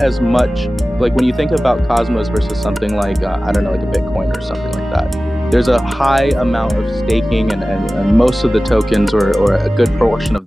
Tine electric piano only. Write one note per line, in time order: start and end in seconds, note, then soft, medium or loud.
0.00 0.33 F3 medium
0.00 0.34 A#3 medium
0.00 0.35 C4 medium
0.00 0.36 D#4 medium
0.00 0.38 G#4 medium
0.34 3.48 F3 medium
0.34 3.50 G#3 medium
0.39 3.51 A#3 medium
0.39 3.49 D#4 medium
0.44 3.53 G#4 medium
3.50 6.26 G3 medium
3.50 6.25 D#4 medium
3.55 6.27 A#3 medium
3.55 6.29 C4 medium
3.60 6.30 G4 medium
6.29 6.65 D#3 soft
6.29 6.70 G3 soft
6.29 6.70 A#3 soft
6.29 6.71 C4 soft
6.34 6.72 G4 medium
6.66 9.80 D#3 medium
6.66 9.81 G#3 medium
6.71 9.83 A#3 medium
6.71 9.84 C4 medium
6.76 9.85 F4 medium
9.82 10.38 D#3 medium
9.82 10.38 G3 medium
9.87 10.38 A#3 medium
9.87 10.38 D4 medium
9.92 9.96 D#4 medium
9.98 10.38 F4 medium